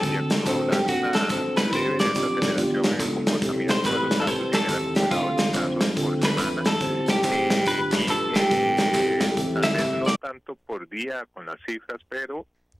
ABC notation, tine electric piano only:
X:1
M:4/4
L:1/8
Q:"Swing" 1/4=142
K:C
V:1 name="Tine electric piano"
[CD^FA] z [CDFc] z [CDFA] z [CDFc] z | [CDFG] z [CDFG] z [B,DFG] z [B,DFA] z | [CEGA] z [CEGA] z [CEGB] z [CEGA] z | [CDFA] z [CDFc] z [CDFA] z [CDFA] z |
[CEGc] z [CEGc] z [DFGB] z [DFGB] z | [CEGA] z [CEGA] z [CEGA] z [CEGA] z |]
V:2 name="Tine electric piano" clef=bass
D,3 z4 z | G,,3 z G,,3 z | C,3 z4 z | D,3 z4 z |
G,,3 z G,,3 z | A,,3 z4 z |]